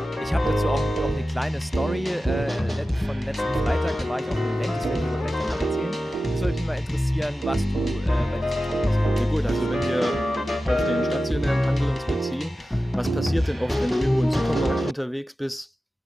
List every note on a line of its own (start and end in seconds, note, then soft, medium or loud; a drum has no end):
0.00 0.20 A#1 medium
0.00 0.14 G3 medium
0.00 0.14 C#4 medium
0.00 0.14 D#4 medium
0.00 0.14 A#4 medium
0.12 0.33 D#4 medium
0.12 0.33 G4 medium
0.12 0.33 C#5 medium
0.12 hi-hat pedal soft
0.12 ride medium
0.16 0.33 A#3 medium
0.22 0.32 C#2 medium
0.32 0.43 A#1 medium
0.32 1.26 F#4 medium
0.32 1.26 C5 medium
0.32 kick medium
0.32 ride medium
0.36 1.27 G#3 medium
0.36 1.27 D#4 medium
0.44 0.93 G#1 medium
0.44 0.93 A#3 medium
0.44 0.93 D#4 medium
0.44 0.93 G#4 medium
0.44 0.93 C5 medium
0.76 hi-hat pedal medium
0.76 ride medium
0.96 1.08 F#1 medium
0.96 1.08 A#3 medium
0.96 1.08 D#4 soft
0.96 1.08 G#4 soft
0.96 1.08 C5 medium
0.96 ride medium
1.09 1.70 D#2 medium
1.09 kick soft
1.29 ride soft
1.41 hi-hat pedal medium
1.41 ride medium
1.61 ride soft
1.73 2.21 D#2 medium
1.73 1.91 G3 medium
1.73 1.91 C4 soft
1.73 1.91 F4 soft
1.73 1.91 A#4 medium
1.73 kick soft
1.73 ride medium
2.05 snare soft
2.05 hi-hat pedal soft
2.05 ride medium
2.25 2.36 E2 medium
2.25 2.37 G3 medium
2.25 2.37 C4 soft
2.25 2.37 F4 medium
2.25 2.37 A#4 medium
2.25 kick soft
2.37 2.99 A#1 medium
2.48 snare medium
2.59 floor tom medium
2.68 snare medium
2.68 hi-hat pedal medium
2.89 kick medium
2.89 crash medium
3.01 3.42 G#1 medium
3.01 kick soft
3.22 ride soft
3.34 3.66 G#3 medium
3.34 3.66 D#4 medium
3.34 3.66 F#4 medium
3.34 3.66 C5 loud
3.34 hi-hat pedal medium
3.34 ride medium
3.44 3.54 C2 medium
3.53 3.66 G1 medium
3.53 3.66 A#3 medium
3.53 3.66 D#4 soft
3.53 3.66 G#4 soft
3.53 3.66 C5 medium
3.53 ride soft
3.66 3.97 D#2 medium
3.66 3.98 G#3 medium
3.66 3.98 D#4 medium
3.66 3.98 F#4 medium
3.66 3.98 A#4 medium
3.66 kick soft
3.66 ride medium
3.86 snare soft
3.98 4.28 E2 medium
3.98 4.33 G#3 medium
3.98 hi-hat pedal medium
3.98 ride medium
4.02 4.33 D#3 medium
4.02 4.33 C4 medium
4.02 4.33 F#4 medium
4.18 ride soft
4.31 4.79 A1 medium
4.31 4.63 D#3 medium
4.31 4.63 A3 medium
4.31 4.63 C4 medium
4.31 4.63 F#4 medium
4.31 kick soft
4.31 ride soft
4.63 4.95 A3 medium
4.63 4.95 C4 medium
4.63 4.96 F4 medium
4.63 hi-hat pedal medium
4.63 ride medium
4.67 4.96 D#4 medium
4.82 4.94 A#1 medium
4.82 4.95 C4 soft
4.82 4.95 D#4 soft
4.82 4.95 F#4 soft
4.82 4.95 B4 medium
4.82 ride soft
4.95 5.44 D#2 medium
4.95 kick soft
4.95 ride soft
5.00 5.18 D#3 medium
5.00 5.18 A3 medium
5.00 5.18 C4 medium
5.00 5.18 F#4 medium
5.20 5.31 F#3 medium
5.20 5.30 C4 medium
5.20 5.31 D#4 medium
5.20 5.31 A4 medium
5.28 hi-hat pedal soft
5.28 ride medium
5.32 5.49 A3 medium
5.32 5.49 D#4 medium
5.32 5.48 F#4 medium
5.32 5.49 C5 medium
5.39 snare soft
5.47 5.59 D2 medium
5.47 snare soft
5.47 ride soft
5.52 6.43 G3 medium
5.52 6.43 C#4 medium
5.52 6.43 D#4 medium
5.52 6.43 A#4 medium
5.59 6.08 D#2 medium
5.59 5.78 F3 medium
5.59 5.78 A#3 soft
5.59 5.79 D#4 medium
5.59 5.79 G4 medium
5.59 kick soft
5.59 ride medium
5.92 hi-hat pedal medium
5.92 ride medium
6.12 6.55 F3 soft
6.12 6.55 A#3 soft
6.12 6.55 D#4 soft
6.12 6.55 G4 medium
6.12 muted upright bass stroke soft
6.12 ride soft
6.24 6.86 A#1 medium
6.24 kick soft
6.24 ride medium
6.44 kick soft
6.44 ride soft
6.57 hi-hat pedal soft
6.57 ride medium
6.77 ride soft
6.89 7.19 C2 medium
6.89 kick soft
6.89 ride medium
7.21 7.51 C#2 medium
7.21 hi-hat pedal medium
7.21 ride medium
7.41 7.53 G3 soft
7.41 7.53 A#3 soft
7.41 7.53 C#4 soft
7.41 7.53 E4 medium
7.41 ride soft
7.54 8.02 G1 medium
7.54 kick soft
7.54 ride medium
7.74 7.85 G3 medium
7.74 7.86 A#3 medium
7.74 7.86 C#4 medium
7.74 7.86 E4 medium
7.87 hi-hat pedal medium
7.87 ride medium
8.06 8.18 C2 medium
8.06 8.37 G#3 medium
8.06 8.37 D#4 medium
8.06 8.37 F4 medium
8.06 8.37 C5 medium
8.06 kick medium
8.06 ride medium
8.19 8.80 F1 medium
8.41 8.52 C4 medium
8.41 8.52 F4 medium
8.41 8.52 G#4 medium
8.41 8.52 D#5 loud
8.51 8.83 C4 medium
8.51 8.83 D#5 medium
8.51 hi-hat pedal medium
8.51 ride medium
8.55 8.83 F4 medium
8.55 8.84 G#4 medium
8.71 8.83 F3 soft
8.71 8.83 A#3 soft
8.71 8.83 D#4 soft
8.71 8.83 G#4 soft
8.71 ride soft
8.83 9.45 G#1 medium
8.83 9.37 G#3 medium
8.83 9.37 D#4 medium
8.83 9.37 F4 medium
8.83 9.37 C5 medium
8.83 kick soft
8.83 ride medium
9.04 9.15 F3 medium
9.04 9.15 A#3 medium
9.04 9.15 D#4 medium
9.04 9.15 G4 medium
9.16 hi-hat pedal soft
9.16 ride medium
9.36 ride soft
9.48 9.78 A#1 medium
9.48 10.38 D3 medium
9.48 10.38 G#3 medium
9.48 9.68 G#3 medium
9.48 10.38 C4 soft
9.48 9.68 D4 medium
9.48 10.38 F4 medium
9.48 9.68 F4 medium
9.48 9.68 A#4 medium
9.48 kick soft
9.48 ride medium
9.72 10.02 A#3 medium
9.72 10.03 F4 medium
9.72 10.02 G#4 medium
9.72 10.02 D5 medium
9.80 10.11 F2 medium
9.80 hi-hat pedal medium
9.80 ride medium
10.01 10.32 A#3 medium
10.01 10.32 F4 medium
10.01 10.32 G#4 medium
10.01 10.32 D5 loud
10.01 snare medium
10.01 ride medium
10.13 10.75 D2 medium
10.34 10.40 G#3 medium
10.34 10.41 D4 medium
10.34 10.41 F4 medium
10.34 10.41 C5 medium
10.34 ride soft
10.47 10.56 A#3 medium
10.47 10.56 F4 medium
10.47 10.56 G#4 medium
10.47 10.56 D5 medium
10.47 snare soft
10.47 hi-hat pedal soft
10.47 ride medium
10.66 11.27 C#4 medium
10.66 11.27 G4 medium
10.66 11.27 A#4 medium
10.66 11.27 D#5 loud
10.66 kick medium
10.66 ride soft
10.78 11.39 D#2 medium
10.78 10.96 F#3 medium
10.78 10.96 B3 medium
10.78 10.96 E4 soft
10.78 10.97 G#4 medium
10.78 kick soft
10.78 ride medium
10.98 11.43 F3 soft
10.98 11.43 A#3 soft
10.98 11.43 D#4 soft
10.98 11.43 G4 medium
11.11 hi-hat pedal soft
11.11 ride medium
11.31 kick soft
11.31 ride soft
11.43 11.91 C2 medium
11.43 11.75 A#3 medium
11.43 11.75 E4 medium
11.43 11.74 G4 medium
11.43 11.75 C#5 medium
11.43 kick soft
11.43 ride medium
11.63 ride soft
11.76 12.38 A#3 medium
11.76 12.08 E4 medium
11.76 12.38 G4 medium
11.76 12.38 C5 medium
11.76 hi-hat pedal medium
11.76 ride medium
11.95 muted upright bass stroke soft
11.95 ride soft
12.08 12.56 F2 medium
12.08 12.25 F3 soft
12.08 12.26 A#3 soft
12.08 12.26 D#4 soft
12.08 12.26 G4 medium
12.08 kick soft
12.08 ride medium
12.40 hi-hat pedal medium
12.40 ride medium
12.58 muted upright bass stroke soft
12.58 ride soft
12.70 13.33 A#1 medium
12.70 mid tom soft
12.94 mid tom medium
13.04 13.23 D3 medium
13.04 13.23 G3 medium
13.04 13.23 C4 medium
13.04 13.23 F4 medium
13.04 floor tom medium
13.04 hi-hat pedal medium
13.26 floor tom medium
13.36 13.68 D#2 medium
13.36 kick medium
13.36 crash medium
13.69 13.87 C#2 medium
13.69 13.89 G#4 medium
13.69 kick soft
13.69 snare medium
13.69 hi-hat pedal medium
13.69 ride medium
13.80 snare soft
13.88 14.06 F#4 medium
13.88 muted upright bass stroke soft
13.88 snare soft
13.88 ride soft
14.00 14.32 C2 medium
14.00 14.22 G4 medium
14.00 kick soft
14.00 ride medium
14.22 14.39 D#4 medium
14.33 14.65 A#1 medium
14.33 14.66 D#3 medium
14.33 14.66 A#3 medium
14.33 14.66 C#4 medium
14.33 14.66 G4 medium
14.33 kick soft
14.33 snare medium
14.33 hi-hat pedal medium
14.33 ride medium
14.38 14.57 A#3 medium
14.43 snare soft
14.53 14.91 F3 medium
14.53 14.91 G#3 medium
14.53 14.91 C#4 medium
14.53 14.91 G4 medium
14.53 14.91 A#4 medium
14.53 snare soft
14.53 ride soft
14.65 14.91 D#2 medium
14.65 14.80 D#3 medium
14.65 14.80 A#3 medium
14.65 14.80 C#4 medium
14.65 14.80 G4 medium
14.65 kick soft
14.65 ride medium
14.76 snare soft
14.86 snare soft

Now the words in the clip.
Ich habe dazu auch noch eine kleine Story äh, let von letzten Freitag. Da war ich auf einem Event, das mhm. werde ich aber gleich danach erzählen. Das würde mich mal interessieren, was du äh, bei diesem Topic so. Ja gut, also wenn wir auf den stationären Handel uns beziehen, was passiert denn oft, wenn du irgendwo im Supermarkt unterwegs bist?